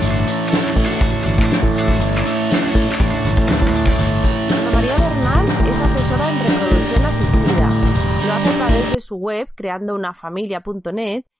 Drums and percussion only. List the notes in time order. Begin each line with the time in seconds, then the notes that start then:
0.02 closed hi-hat
0.27 closed hi-hat
0.52 snare, closed hi-hat
0.76 kick, closed hi-hat
1.01 kick, closed hi-hat
1.26 closed hi-hat
1.38 kick, snare
1.51 snare, closed hi-hat
1.63 kick
1.76 closed hi-hat
1.88 kick
2.01 closed hi-hat
2.26 closed hi-hat
2.51 snare, closed hi-hat
2.75 kick, closed hi-hat
3.00 kick, closed hi-hat
3.25 closed hi-hat
3.37 kick
3.49 snare, closed hi-hat
3.62 kick
3.75 closed hi-hat
3.87 kick
3.99 closed hi-hat
4.24 kick, snare, closed hi-hat
4.49 snare, closed hi-hat
4.73 kick, closed hi-hat
4.87 snare
4.98 kick, closed hi-hat
5.22 closed hi-hat
5.35 kick, snare
5.47 snare, closed hi-hat
5.60 kick
5.72 snare, closed hi-hat
5.85 kick
5.97 closed hi-hat
6.22 closed hi-hat
6.47 snare, closed hi-hat
6.72 kick, closed hi-hat
6.96 kick, closed hi-hat
7.21 closed hi-hat
7.34 kick, snare
7.45 snare, closed hi-hat
7.58 kick
7.70 closed hi-hat
7.83 kick, snare
7.95 closed hi-hat
8.20 closed hi-hat
8.44 snare, closed hi-hat
8.69 kick, closed hi-hat